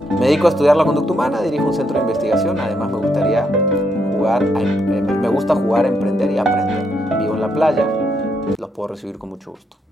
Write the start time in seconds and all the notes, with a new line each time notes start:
Already playing: G2 E3 A3 C#4 C#5 E5 A5
0.10 G2 A5
0.48 C#5
0.85 E3 A3 C#4 E5
1.22 C#5
1.57 E3 A3 C#4 A4 A5
1.95 C#5 E5
2.14 D5
2.32 G2 E5
2.57 D4
2.80 G3
3.03 D3 D5
3.22 E5
3.27 D4
3.36 D5
3.49 G3
3.54 C5
3.71 D4 B4
3.95 G3
4.19 D4
4.40 G2 A4
4.63 G3
4.87 D4
5.08 G3 G4
5.31 D4
5.53 G3
5.76 D4 B4
6.00 G3
6.23 D4
6.46 G2 F#5
6.69 A3
6.91 C#4
7.11 E3 E5
7.34 A3
7.54 E3
7.77 A3 C#5
8.00 C#4
8.23 A3
8.47 G2 A4